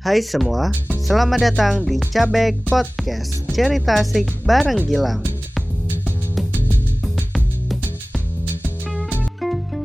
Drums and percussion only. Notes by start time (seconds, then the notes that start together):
0.41 kick, shaker
0.73 shaker
0.91 shaker
1.06 shaker
1.38 shaker
1.55 shaker
1.70 shaker
2.02 kick, shaker
2.19 kick, shaker
2.35 shaker
2.67 shaker
2.84 shaker
2.99 kick, shaker
3.32 shaker
3.49 shaker
3.64 shaker
3.96 shaker
4.13 shaker
4.28 kick, shaker
4.60 kick, shaker
4.77 kick, shaker
4.93 shaker
5.25 shaker
5.42 shaker
5.57 kick, shaker
5.90 shaker
6.07 shaker
6.22 shaker
6.54 shaker
6.71 shaker
6.86 shaker
7.18 kick, shaker
7.35 kick, shaker
7.51 shaker
7.83 shaker
8.00 shaker
8.15 kick, shaker
8.47 shaker
8.65 shaker
8.80 shaker
9.12 shaker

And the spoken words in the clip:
Hai semua, selamat datang di Cabek Podcast Cerita asik bareng Gilang.